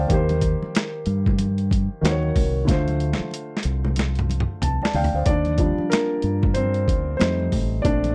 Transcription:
0.00 0.12 C5 soft
0.00 0.12 D5 medium
0.00 0.28 F5 medium
0.00 0.12 G5 medium
0.00 0.11 A5 medium
0.00 0.11 C6 medium
0.08 0.55 D#2 medium
0.08 1.99 D#3 medium
0.08 2.00 A#3 medium
0.08 kick loud
0.08 closed hi-hat medium
0.08 muted conga soft
0.08 low conga medium
0.12 2.01 G4 medium
0.12 2.02 C5 medium
0.29 closed hi-hat soft
0.29 high conga medium
0.41 kick medium
0.41 closed hi-hat medium
0.41 muted conga soft
0.62 muted fingered electric bass stroke soft
0.62 high conga medium
0.75 snare loud
0.75 closed hi-hat medium
1.06 1.87 G2 medium
1.06 closed hi-hat medium
1.26 kick medium
1.26 low conga medium
1.39 closed hi-hat medium
1.39 muted conga soft
1.39 high conga medium
1.58 closed hi-hat soft
1.71 kick medium
1.71 closed hi-hat medium
1.71 muted conga soft
1.71 high conga medium
2.01 2.31 D#2 loud
2.01 2.67 D#3 medium
2.01 2.67 A#3 medium
2.01 2.68 F#4 medium
2.01 2.12 C5 medium
2.01 closed hi-hat medium
2.01 muted conga soft
2.01 high conga medium
2.05 snare medium
2.11 2.72 C#5 medium
2.23 high conga soft
2.36 2.64 C2 medium
2.36 kick medium
2.36 open hi-hat soft
2.36 low conga medium
2.65 3.13 D2 loud
2.65 5.21 D3 medium
2.65 5.22 A3 medium
2.65 kick loud
2.65 closed hi-hat medium
2.65 muted conga soft
2.65 low conga medium
2.69 5.23 F4 medium
2.69 4.59 C5 medium
2.69 snare soft
2.88 closed hi-hat soft
2.88 high conga medium
3.00 closed hi-hat medium
3.13 snare medium
3.19 muted fingered electric bass stroke soft
3.19 high conga medium
3.31 closed hi-hat medium
3.31 muted conga soft
3.57 snare medium
3.63 4.45 C2 medium
3.63 closed hi-hat medium
3.85 low conga medium
3.96 snare medium
3.96 closed hi-hat medium
3.96 high conga medium
4.15 closed hi-hat soft
4.15 mid tom medium
4.29 closed hi-hat medium
4.29 muted conga soft
4.29 high conga medium
4.40 mid tom medium
4.62 4.79 C2 medium
4.62 4.81 A5 medium
4.62 closed hi-hat medium
4.62 floor tom medium
4.62 muted conga soft
4.62 high conga medium
4.82 4.94 D5 soft
4.82 4.94 A5 medium
4.82 snare medium
4.82 high conga soft
4.93 5.11 D2 medium
4.93 5.13 D5 medium
4.93 5.13 F5 medium
4.93 5.13 G5 medium
4.93 open hi-hat soft
4.93 muted conga soft
4.93 low conga medium
5.04 floor tom medium
5.14 5.24 D2 medium
5.14 5.45 C5 soft
5.14 5.45 F5 medium
5.26 5.71 D#2 medium
5.26 5.59 D4 medium
5.26 5.93 D5 medium
5.26 kick medium
5.26 closed hi-hat medium
5.26 low conga medium
5.45 closed hi-hat soft
5.45 high conga medium
5.58 7.16 F3 medium
5.58 7.16 G3 soft
5.58 7.17 D4 medium
5.58 kick medium
5.58 closed hi-hat medium
5.78 muted fingered electric bass stroke soft
5.78 high conga medium
5.90 6.52 A#3 medium
5.90 6.57 A#4 medium
5.90 snare loud
5.90 closed hi-hat medium
5.90 muted conga soft
6.22 6.88 G2 medium
6.22 closed hi-hat medium
6.43 kick medium
6.43 low conga medium
6.54 7.17 C4 medium
6.54 7.16 C5 medium
6.54 closed hi-hat medium
6.54 muted conga soft
6.54 high conga medium
6.74 closed hi-hat soft
6.88 7.15 D2 medium
6.88 kick medium
6.88 closed hi-hat medium
6.88 high conga medium
7.17 7.81 G3 soft
7.17 7.81 A3 soft
7.17 7.81 C4 medium
7.17 7.81 D#4 medium
7.17 7.85 C5 medium
7.17 closed hi-hat medium
7.17 muted conga soft
7.17 high conga medium
7.21 7.48 F2 medium
7.21 snare loud
7.40 high conga soft
7.52 7.80 A1 medium
7.52 kick medium
7.52 open hi-hat soft
7.52 muted conga soft
7.52 low conga medium
7.82 8.14 A#1 medium
7.82 8.14 A3 soft
7.82 8.14 C4 soft
7.82 8.14 D4 medium
7.82 8.14 D5 medium
7.82 kick loud
7.82 closed hi-hat medium
7.82 muted conga soft
7.82 low conga medium
8.04 closed hi-hat soft
8.04 high conga medium

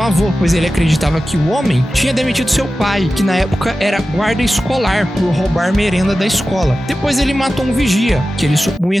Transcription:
0.00 0.43 C2 medium
0.00 0.45 C3 medium
0.00 0.46 C3 medium
0.00 0.46 G3 medium
0.00 0.47 G3 medium
0.00 0.47 C4 loud
0.00 0.47 C4 medium
0.00 0.47 G4 medium
0.00 0.47 C5 medium
0.19 kick medium
0.46 1.02 D1 medium
0.46 1.03 D2 medium
0.46 1.05 A2 medium
0.46 1.04 A2 medium
0.46 1.05 D3 medium
0.46 1.04 D3 medium
0.46 1.06 A3 medium
0.46 1.05 D4 medium
0.46 1.05 F#4 medium
0.46 1.05 D5 medium
0.46 kick medium
0.63 snare medium
0.77 kick loud
0.93 snare medium
1.04 1.43 D1 medium
1.04 1.91 D2 medium
1.04 1.92 D2 medium
1.04 1.91 A2 medium
1.04 1.92 D3 medium
1.04 1.92 A3 medium
1.04 1.93 F#4 loud
1.04 kick loud
1.04 crash loud
1.34 1.93 D3 medium
1.34 ride medium
1.63 1.82 B1 medium
1.63 1.93 A3 medium
1.63 snare loud
1.63 ride medium
1.93 2.13 C2 medium
1.93 3.39 C3 medium
1.93 3.38 C3 medium
1.93 3.38 G3 medium
1.93 3.38 C4 medium
1.93 3.39 E4 medium
1.93 3.39 G4 medium
1.93 3.39 C5 medium
1.93 2.50 D5 medium
1.93 kick loud
1.93 ride medium
2.22 2.41 A1 medium
2.22 2.79 G4 medium
2.22 ride medium
2.50 2.71 C2 medium
2.50 3.39 E4 medium
2.50 2.69 C5 medium
2.50 kick medium
2.50 ride medium
2.69 2.85 B4 medium
2.80 3.18 F#1 medium
2.80 3.39 G4 medium
2.80 snare loud
2.80 ride medium
2.85 3.12 A4 medium
3.09 3.39 C4 medium
3.09 kick medium
3.09 ride medium
3.14 3.41 G4 medium
3.39 3.77 G1 medium
3.39 4.55 G2 medium
3.39 4.56 G2 medium
3.39 4.55 D3 medium
3.39 4.56 G3 medium
3.39 4.56 B3 medium
3.39 4.56 D4 loud
3.39 4.57 G4 loud
3.39 kick loud
3.39 ride medium
3.69 4.57 B3 medium
3.69 3.85 D5 medium
3.69 ride medium
3.86 4.14 G5 medium
3.98 4.17 G1 medium
3.98 4.57 D4 medium
3.98 snare loud
3.98 ride medium
4.13 5.13 F5 medium
4.27 4.46 A1 medium
4.27 4.58 G3 medium
4.27 ride medium
4.43 kick medium
4.56 4.76 A#1 medium
4.56 5.72 A#2 medium
4.56 5.73 A#2 medium
4.56 5.73 F3 medium
4.56 5.73 A#3 medium
4.56 5.73 D4 medium
4.56 5.73 F4 medium
4.56 5.74 A#4 medium
4.56 kick medium
4.56 ride medium
4.86 5.05 A#1 medium
4.86 5.74 D4 medium
4.86 kick medium
4.86 ride medium
5.15 5.53 A#1 medium
5.15 5.75 F4 medium
5.15 5.44 D5 medium
5.15 snare loud
5.15 ride medium
5.45 5.75 A#3 medium
5.45 kick medium
5.45 ride medium
5.73 6.12 D1 loud
5.73 6.60 D2 medium
5.73 6.62 D2 medium
5.73 6.61 A2 medium
5.73 6.61 D3 medium
5.73 6.61 A3 loud
5.73 6.62 F#4 medium
5.73 kick loud
5.73 ride medium
6.04 6.63 D3 medium
6.04 6.18 D5 medium
6.04 ride medium
6.18 6.47 F5 loud
6.18 snare soft
6.32 6.51 D1 medium
6.32 6.63 A3 medium
6.32 snare loud
6.32 ride medium
6.48 7.48 G5 medium
6.61 6.81 C2 medium
6.61 8.07 C3 medium
6.61 8.09 C3 medium
6.61 8.08 G3 medium
6.61 8.08 C4 medium
6.61 8.08 E4 medium
6.61 8.08 G4 medium
6.61 8.09 C5 medium
6.61 kick loud
6.61 ride medium
6.90 7.10 A1 medium
6.90 7.49 G4 medium
6.90 ride medium
7.21 7.40 C2 medium
7.21 8.09 E4 medium
7.21 kick medium
7.21 ride medium
7.49 7.88 F#1 medium
7.49 8.09 G4 medium
7.49 7.80 C5 medium
7.49 snare loud
7.49 ride medium
7.79 8.10 C4 medium
7.79 kick medium
7.79 ride medium
8.08 8.47 G1 medium
8.08 8.78 G2 medium
8.08 8.78 D3 medium
8.08 8.78 G3 medium
8.08 8.78 B3 loud
8.08 8.78 D4 loud
8.08 8.78 G4 loud
8.08 8.25 A5 medium
8.08 kick loud
8.08 ride medium
8.28 8.40 G5 medium
8.39 8.78 B3 medium
8.39 8.54 F#5 medium
8.39 ride medium
8.53 8.70 E5 medium
8.53 snare soft
8.68 8.78 G1 medium
8.68 8.78 D4 medium
8.68 8.78 D5 medium
8.68 snare loud
8.68 ride medium

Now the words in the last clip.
avô, pois ele acreditava que o homem tinha demitido seu pai, que na época era guarda escolar, por roubar merenda da escola. Depois ele matou um vigia, que ele supunha